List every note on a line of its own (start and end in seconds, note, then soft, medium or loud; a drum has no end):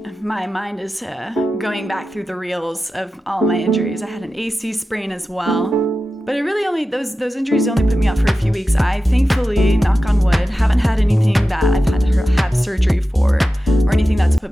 0.00 0.19 A3 medium
0.00 0.19 C#4 medium
0.00 0.19 E4 medium
0.00 0.19 F#4 medium
0.00 0.19 A4 loud
1.36 2.18 A3 medium
1.36 2.18 C#4 medium
1.36 2.18 E4 medium
1.36 2.18 F#4 medium
1.36 2.18 A4 loud
3.41 3.57 A3 medium
3.41 3.57 C#4 medium
3.41 3.57 E4 medium
3.41 3.57 F#4 medium
3.41 3.57 A4 loud
3.66 4.29 A3 medium
3.66 4.29 B3 medium
3.66 4.29 D4 medium
3.66 4.29 F#4 medium
3.66 4.29 A4 loud
5.46 5.62 A3 loud
5.46 5.62 B3 medium
5.46 5.62 D4 medium
5.46 5.62 F#4 medium
5.46 5.62 A4 loud
5.71 6.34 A3 medium
5.71 6.34 D4 medium
5.71 6.34 E4 medium
5.71 6.35 F4 medium
5.71 6.35 A4 loud
7.51 7.67 A3 medium
7.51 7.67 D4 medium
7.51 7.67 E4 medium
7.51 7.67 F4 medium
7.51 7.67 A4 loud
7.77 8.08 A1 loud
7.77 8.39 A3 medium
7.77 8.40 C#4 medium
7.77 8.40 E4 medium
7.77 8.40 F#4 medium
7.77 8.40 A4 medium
7.77 kick loud
7.77 closed hi-hat medium
7.77 shaker medium
7.90 closed hi-hat medium
7.90 shaker medium
8.02 open hi-hat medium
8.02 shaker medium
8.16 8.26 A1 loud
8.16 closed hi-hat medium
8.16 shaker medium
8.28 8.34 A2 soft
8.28 kick loud
8.28 clap loud
8.28 closed hi-hat medium
8.28 shaker medium
8.42 8.51 A2 loud
8.42 closed hi-hat medium
8.42 shaker medium
8.54 open hi-hat medium
8.54 shaker medium
8.67 8.77 A1 loud
8.67 closed hi-hat soft
8.67 shaker medium
8.79 kick loud
8.79 closed hi-hat medium
8.79 shaker medium
8.93 closed hi-hat soft
8.93 shaker soft
9.05 9.25 B1 loud
9.05 open hi-hat medium
9.05 shaker medium
9.19 closed hi-hat medium
9.19 shaker medium
9.30 kick loud
9.30 clap loud
9.30 closed hi-hat loud
9.30 shaker medium
9.44 closed hi-hat medium
9.44 shaker medium
9.56 9.77 A1 loud
9.56 10.38 A3 loud
9.56 10.39 C#4 medium
9.56 10.39 E4 medium
9.56 10.39 F#4 medium
9.56 10.39 A4 loud
9.56 open hi-hat medium
9.56 shaker medium
9.70 closed hi-hat medium
9.70 shaker medium
9.82 10.02 A1 loud
9.82 kick loud
9.82 closed hi-hat medium
9.82 shaker medium
9.95 closed hi-hat medium
9.95 shaker medium
10.07 10.39 A1 loud
10.07 open hi-hat medium
10.07 shaker medium
10.21 closed hi-hat medium
10.21 shaker medium
10.33 kick loud
10.33 clap loud
10.33 closed hi-hat medium
10.33 shaker medium
10.47 closed hi-hat soft
10.47 shaker medium
10.59 10.79 B1 loud
10.59 open hi-hat medium
10.59 shaker medium
10.73 closed hi-hat soft
10.73 shaker medium
10.84 kick loud
10.84 closed hi-hat medium
10.84 shaker medium
10.98 11.08 A1 loud
10.98 closed hi-hat soft
10.98 shaker soft
11.10 11.30 A2 loud
11.10 open hi-hat medium
11.10 shaker medium
11.24 closed hi-hat medium
11.24 shaker medium
11.35 11.46 A2 loud
11.35 kick loud
11.35 clap loud
11.35 closed hi-hat medium
11.35 shaker medium
11.49 closed hi-hat medium
11.49 shaker medium
11.61 11.72 A1 loud
11.61 11.77 A3 medium
11.61 11.77 C#4 medium
11.61 11.78 E4 medium
11.61 11.78 F#4 medium
11.61 11.78 A4 loud
11.61 open hi-hat medium
11.61 shaker medium
11.75 11.85 F#1 medium
11.75 closed hi-hat medium
11.75 shaker medium
11.87 12.18 B1 loud
11.87 12.50 A3 medium
11.87 12.50 B3 medium
11.87 12.50 D4 medium
11.87 12.50 F#4 medium
11.87 12.50 A4 loud
11.87 kick loud
11.87 closed hi-hat medium
11.87 shaker medium
12.01 closed hi-hat medium
12.01 shaker medium
12.12 open hi-hat medium
12.12 shaker medium
12.26 12.36 B1 loud
12.26 closed hi-hat medium
12.26 shaker medium
12.38 12.44 B2 soft
12.38 kick loud
12.38 clap loud
12.38 closed hi-hat medium
12.38 shaker medium
12.52 12.61 B2 loud
12.52 closed hi-hat medium
12.52 shaker soft
12.64 open hi-hat medium
12.64 shaker medium
12.78 12.87 B1 medium
12.78 closed hi-hat soft
12.78 shaker medium
12.90 kick loud
12.90 closed hi-hat medium
12.90 shaker medium
13.03 closed hi-hat soft
13.03 shaker soft
13.15 13.36 C#2 loud
13.15 open hi-hat medium
13.15 shaker medium
13.29 closed hi-hat medium
13.29 shaker medium
13.41 kick loud
13.41 clap loud
13.41 closed hi-hat loud
13.41 shaker loud
13.54 closed hi-hat medium
13.54 shaker medium
13.66 13.87 A1 loud
13.66 13.83 A3 medium
13.66 13.83 B3 medium
13.66 13.83 D4 medium
13.66 13.83 F#4 medium
13.66 13.83 A4 loud
13.66 open hi-hat medium
13.66 shaker medium
13.80 closed hi-hat medium
13.80 shaker medium
13.92 14.12 D2 loud
13.92 14.38 A3 medium
13.92 14.38 D4 medium
13.92 14.38 E4 medium
13.92 14.38 F4 medium
13.92 14.38 A4 loud
13.92 kick loud
13.92 closed hi-hat medium
13.92 shaker medium
14.06 closed hi-hat medium
14.06 shaker medium
14.17 14.38 D2 loud
14.17 open hi-hat medium
14.17 shaker medium
14.31 closed hi-hat medium
14.31 shaker medium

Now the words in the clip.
My mind is uh, going back through the reels of all my injuries. I had an AC sprain as well. But it really only those those injuries only put me out for a few weeks. I thankfully, knock on wood, haven't had anything that I've had to have surgery for or anything that's put